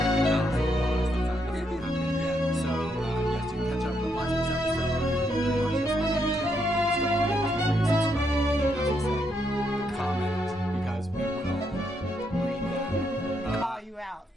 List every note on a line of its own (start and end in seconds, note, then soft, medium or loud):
0.00 0.52 A1 medium
0.00 0.52 E3 medium
0.00 0.53 C#4 medium
0.00 0.51 F#4 medium
0.00 0.51 C#5 medium
0.00 0.22 F#5 loud
0.24 0.32 E5 medium
0.52 1.57 B1 medium
0.52 1.15 D#3 medium
0.52 1.47 D#4 medium
0.52 1.14 D#4 soft
0.52 1.07 F#4 medium
0.52 1.09 B4 medium
0.52 1.14 D#5 medium
1.15 1.74 F#3 soft
1.15 1.45 F#4 medium
1.47 1.63 G#4 soft
1.65 1.71 A4 soft
1.78 2.30 E2 soft
1.78 2.66 C#4 medium
1.78 2.65 C#5 medium
1.78 1.93 G#6 soft
1.95 2.09 E6 soft
2.09 2.23 G#6 soft
2.23 2.37 E6 soft
2.36 2.88 E2 soft
2.36 2.64 E4 soft
2.36 2.51 G#6 soft
2.53 2.66 E6 soft
2.65 2.95 B3 soft
2.65 2.95 G#4 soft
2.65 2.95 B4 medium
2.65 2.81 G#6 soft
2.82 2.96 E6 soft
2.95 3.47 B1 medium
2.95 3.52 A3 soft
2.95 3.54 F#4 soft
2.95 3.54 A4 medium
2.95 3.10 F#6 soft
3.11 3.25 D#6 soft
3.26 3.40 F#6 soft
3.40 3.54 D#6 soft
3.53 4.07 B1 soft
3.53 4.13 A3 soft
3.53 3.84 D#4 soft
3.53 4.14 A4 medium
3.53 3.69 F#6 soft
3.70 3.85 D#6 soft
3.84 4.70 E4 soft
3.84 4.00 F#6 soft
4.00 4.15 D#6 soft
4.14 4.66 E1 medium
4.14 4.99 E4 medium
4.14 5.02 E5 medium
4.14 4.29 G#6 soft
4.30 4.44 E6 soft
4.45 4.59 G#6 soft
4.60 4.73 E6 soft
4.72 5.23 E1 medium
4.72 5.29 F#4 medium
4.72 4.86 G#6 soft
4.88 5.01 E6 soft
5.01 5.09 C#4 medium
5.01 5.29 C#5 medium
5.01 5.15 G#6 soft
5.16 5.30 E6 soft
5.29 5.79 G#1 medium
5.29 5.71 B3 medium
5.29 5.84 E4 medium
5.29 5.72 B4 medium
5.29 5.43 G#6 soft
5.43 5.58 E6 soft
5.56 5.71 G#6 soft
5.71 5.85 C#4 medium
5.71 5.87 C#5 medium
5.71 5.86 E6 soft
5.85 6.36 G#1 medium
5.85 6.00 D#4 medium
5.85 6.42 D#4 medium
5.85 5.91 D#5 medium
5.85 5.99 G#6 soft
6.00 6.14 E4 medium
6.00 6.15 E5 medium
6.00 6.15 E6 soft
6.15 6.43 D#4 medium
6.15 6.44 D#5 medium
6.15 6.29 G#6 soft
6.30 6.43 E6 soft
6.42 6.93 G#1 medium
6.42 6.50 C#4 soft
6.42 7.29 F4 medium
6.42 6.51 F5 medium
6.42 6.56 B5 soft
6.52 6.58 D5 medium
6.58 7.29 F5 medium
6.58 6.73 C#6 soft
6.72 7.00 F4 medium
6.72 6.87 B5 soft
6.87 7.01 C#6 soft
7.00 7.50 G#1 medium
7.00 8.13 C#4 medium
7.00 7.15 B5 medium
7.15 7.29 C#6 soft
7.29 7.43 G#4 medium
7.29 7.43 G#5 medium
7.29 7.44 B5 medium
7.44 7.57 F4 medium
7.44 7.58 F5 medium
7.44 7.58 C#6 soft
7.57 8.08 A1 medium
7.57 7.86 F#4 medium
7.57 7.66 F#5 medium
7.57 7.71 A5 medium
7.71 7.86 C#6 soft
7.86 8.15 E4 medium
7.86 8.14 E5 medium
7.86 8.01 A5 soft
8.02 8.16 C#6 soft
8.15 8.66 D2 medium
8.15 8.73 D4 medium
8.15 8.58 D4 medium
8.15 8.58 D5 medium
8.15 8.29 D6 soft
8.31 8.45 B5 soft
8.46 8.59 D6 soft
8.59 8.73 C#4 medium
8.59 8.74 C#5 medium
8.59 8.75 B5 soft
8.74 9.26 D2 medium
8.74 8.80 C4 medium
8.74 9.32 F#4 medium
8.74 8.88 C5 medium
8.74 8.88 D6 soft
8.88 8.94 A3 medium
8.88 9.03 A4 medium
8.88 9.04 C6 soft
9.02 9.11 B3 medium
9.02 9.32 B4 medium
9.06 9.19 D6 soft
9.20 9.34 C6 soft
9.32 9.86 C#2 soft
9.32 9.92 G#3 soft
9.32 9.92 G#4 medium
9.32 9.48 C#6 soft
9.50 9.64 B5 soft
9.65 9.79 C#6 soft
9.80 9.94 B5 soft
9.93 10.47 F#2 soft
9.93 10.84 F#3 soft
9.93 10.82 F#4 medium
9.93 10.85 A4 soft
9.93 10.08 F#5 soft
10.09 10.24 A5 soft
10.25 10.39 F#5 soft
10.40 10.54 A5 soft
10.54 11.07 F#2 soft
10.54 10.63 A5 soft
10.87 10.95 G#5 soft
11.15 11.23 F#1 soft
11.15 11.23 F#2 soft
11.15 11.43 A3 soft
11.15 11.43 C#4 soft
11.15 11.45 F#4 soft
11.15 11.42 C#5 medium
11.44 11.53 F#1 soft
11.44 11.52 F#2 soft
11.44 11.72 A3 soft
11.44 11.72 C#4 soft
11.44 11.73 F#4 soft
11.44 11.49 D5 medium
11.60 11.66 E5 medium
11.73 11.82 F#1 soft
11.73 11.82 F#2 soft
11.73 12.01 A3 soft
11.73 12.00 C#4 soft
11.73 12.02 F#4 soft
11.73 12.02 D5 medium
12.01 12.10 F#1 soft
12.01 12.10 F#2 soft
12.01 12.30 A3 soft
12.01 12.30 C#4 soft
12.01 12.32 F#4 soft
12.01 12.17 C#5 medium
12.18 12.24 B4 medium
12.31 12.40 F1 soft
12.31 12.39 F2 soft
12.31 12.59 B3 soft
12.31 12.59 C#4 soft
12.31 12.60 G#4 soft
12.31 13.43 C#5 medium
12.60 12.68 F1 soft
12.60 12.69 F2 soft
12.60 12.88 B3 soft
12.60 12.88 C#4 soft
12.60 12.89 G#4 soft
12.89 12.98 F#1 soft
12.89 12.98 F#2 soft
12.89 13.17 A3 soft
12.89 13.17 C#4 soft
12.89 13.17 F#4 soft
13.18 13.26 F#1 soft
13.18 13.26 F#2 soft
13.18 13.45 A3 soft
13.18 13.45 C#4 soft
13.18 13.46 F#4 soft
13.46 13.55 A1 medium
13.46 13.54 A2 soft
13.46 13.63 A3 soft
13.46 13.63 C#4 soft
13.46 13.63 E4 soft
13.46 13.63 E5 medium